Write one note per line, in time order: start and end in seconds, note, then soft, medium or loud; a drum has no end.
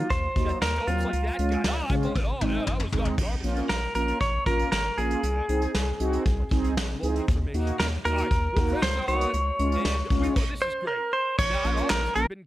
0.00 0.13 F4 medium
0.10 0.28 D#2 loud
0.10 0.58 C5 loud
0.10 kick loud
0.10 closed hi-hat medium
0.36 0.54 D#2 medium
0.36 0.59 F#3 medium
0.36 0.59 A#3 medium
0.36 0.59 D#4 medium
0.36 kick medium
0.36 closed hi-hat medium
0.49 closed hi-hat medium
0.62 0.80 D#2 loud
0.62 0.86 A#4 loud
0.62 snare loud
0.87 1.05 D#2 loud
0.87 1.10 F#3 medium
0.87 1.10 A#3 medium
0.87 1.10 C4 medium
0.87 1.86 F4 medium
0.87 closed hi-hat medium
1.00 closed hi-hat medium
1.13 1.31 C#2 loud
1.13 closed hi-hat medium
1.39 1.57 C#2 loud
1.39 1.61 G#3 medium
1.39 1.61 C#4 medium
1.39 1.61 F4 medium
1.39 closed hi-hat medium
1.51 closed hi-hat soft
1.64 1.82 C#2 loud
1.64 snare loud
1.90 2.08 C#3 medium
1.90 2.13 G#3 medium
1.90 2.13 C#4 medium
1.90 2.13 F4 loud
1.90 kick medium
1.90 closed hi-hat medium
2.03 closed hi-hat medium
2.16 2.34 G#1 medium
2.16 kick medium
2.16 high tom medium
2.41 2.59 G#1 medium
2.41 2.64 G#3 medium
2.41 2.64 C4 medium
2.41 2.64 D#4 loud
2.41 mid tom medium
2.67 2.85 G#1 loud
2.67 mid tom medium
2.80 mid tom medium
2.92 3.10 G#1 loud
2.92 3.15 G#3 medium
2.92 3.15 C4 medium
2.92 3.15 D#4 loud
2.92 floor tom medium
3.05 floor tom medium
3.18 3.36 A#1 loud
3.18 kick loud
3.18 crash medium
3.44 3.62 A#1 loud
3.44 3.67 A#3 medium
3.44 3.67 C#4 medium
3.44 3.67 F4 loud
3.44 closed hi-hat medium
3.56 closed hi-hat soft
3.69 3.87 A#1 medium
3.69 3.94 A#4 medium
3.69 snare loud
3.95 4.13 A#1 loud
3.95 4.18 A#3 medium
3.95 4.18 C#4 medium
3.95 4.18 F4 medium
3.95 4.19 A#4 medium
3.95 closed hi-hat medium
4.08 closed hi-hat medium
4.21 4.39 A#1 loud
4.21 4.46 C#5 loud
4.21 kick medium
4.21 closed hi-hat medium
4.46 4.64 A#1 loud
4.46 4.69 A#3 medium
4.46 4.69 C#4 medium
4.46 4.69 F4 medium
4.46 4.71 A#4 medium
4.46 kick medium
4.46 closed hi-hat medium
4.59 closed hi-hat medium
4.72 4.90 G#1 medium
4.72 4.98 A#4 medium
4.72 snare loud
4.98 5.16 A#1 medium
4.98 5.21 A#3 medium
4.98 5.20 C#4 medium
4.98 5.20 F4 medium
4.98 6.99 G#4 medium
4.98 closed hi-hat medium
5.11 closed hi-hat medium
5.23 5.41 C2 loud
5.23 closed hi-hat medium
5.49 5.67 C2 loud
5.49 5.72 C4 medium
5.49 5.72 D#4 medium
5.49 5.72 G#4 medium
5.49 closed hi-hat medium
5.62 closed hi-hat medium
5.75 5.93 C2 loud
5.75 snare loud
6.00 6.18 C2 loud
6.00 6.23 C4 medium
6.00 6.23 D#4 medium
6.00 6.23 F#4 loud
6.00 closed hi-hat medium
6.13 closed hi-hat medium
6.26 6.44 C2 loud
6.26 kick medium
6.26 closed hi-hat medium
6.51 6.79 C2 loud
6.51 6.74 C4 medium
6.51 6.74 D#4 medium
6.51 6.74 G#4 loud
6.51 kick medium
6.51 closed hi-hat medium
6.64 closed hi-hat medium
6.77 6.95 A#1 medium
6.77 snare loud
7.03 7.21 C#2 loud
7.03 7.26 C4 medium
7.03 7.26 D#4 medium
7.03 7.26 G#4 loud
7.03 closed hi-hat medium
7.16 closed hi-hat medium
7.28 7.46 D#2 loud
7.28 kick loud
7.28 closed hi-hat medium
7.54 7.72 D#2 loud
7.54 7.77 A#3 medium
7.54 7.77 D#4 medium
7.54 7.77 F#4 loud
7.54 closed hi-hat medium
7.67 closed hi-hat medium
7.80 7.98 D#2 loud
7.80 7.87 A#4 medium
7.80 snare loud
8.05 8.23 D#2 loud
8.05 8.28 A#3 medium
8.05 8.28 D#4 medium
8.05 8.28 F#4 medium
8.05 8.82 A#4 loud
8.05 closed hi-hat medium
8.18 closed hi-hat medium
8.31 8.49 D#2 loud
8.31 kick medium
8.31 closed hi-hat medium
8.57 8.75 D#2 medium
8.57 8.79 A#3 medium
8.57 8.79 D#4 medium
8.57 8.79 F#4 medium
8.57 kick medium
8.57 closed hi-hat medium
8.69 closed hi-hat medium
8.82 9.00 C#2 loud
8.82 9.08 C5 loud
8.82 snare loud
9.08 9.26 C2 loud
9.08 9.31 A#3 medium
9.08 9.31 D#4 medium
9.08 9.31 F#4 medium
9.08 10.83 C#5 medium
9.08 closed hi-hat medium
9.21 closed hi-hat medium
9.34 9.51 C#2 loud
9.34 closed hi-hat medium
9.59 9.77 C#2 loud
9.59 9.82 G#3 medium
9.59 9.82 C#4 medium
9.59 9.82 F4 medium
9.59 closed hi-hat medium
9.72 closed hi-hat medium
9.85 10.03 C#2 loud
9.85 snare loud
10.10 10.28 C#2 medium
10.10 10.33 G#3 medium
10.10 10.33 C#4 medium
10.10 10.33 F4 loud
10.10 kick loud
10.10 closed hi-hat medium
10.23 closed hi-hat medium
10.36 kick loud
10.36 crash medium
10.62 10.86 C5 medium
10.87 11.11 A#4 medium
11.13 11.38 C5 medium
11.39 11.57 A#1 loud
11.39 11.90 C#5 loud
11.39 kick loud
11.39 crash loud
11.64 11.82 A#1 loud
11.64 11.87 A#3 medium
11.64 11.87 C#4 medium
11.64 11.87 F4 medium
11.64 closed hi-hat medium
11.77 closed hi-hat medium
11.90 12.08 A#1 loud
11.90 12.14 A#4 medium
11.90 snare loud
11.90 clap medium
11.90 closed hi-hat medium
12.15 12.28 A#1 loud
12.15 12.28 A#3 medium
12.15 12.28 C#4 medium
12.15 12.28 F4 medium
12.15 12.28 A#4 medium
12.15 closed hi-hat medium